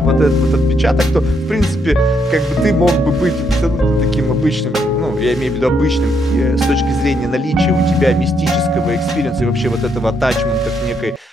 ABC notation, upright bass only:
X:1
M:4/4
L:1/8
Q:"Swing" 1/4=64
K:Bbdor
V:1 name="Upright bass" clef=bass
C,,2- (3C,, E,, _G,, =B,,,2- (3B,,, ^C,, =A,,, | B,,,4 D,,3 z | E,,4 A,,,3 z |]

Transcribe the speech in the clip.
вот этот вот отпечаток, то, в принципе, как бы ты мог бы быть абсолютно таким обычным, ну, я имею в виду обычным, э, с точки зрения наличия у тебя мистического experience а и вообще вот этого attachment а к некой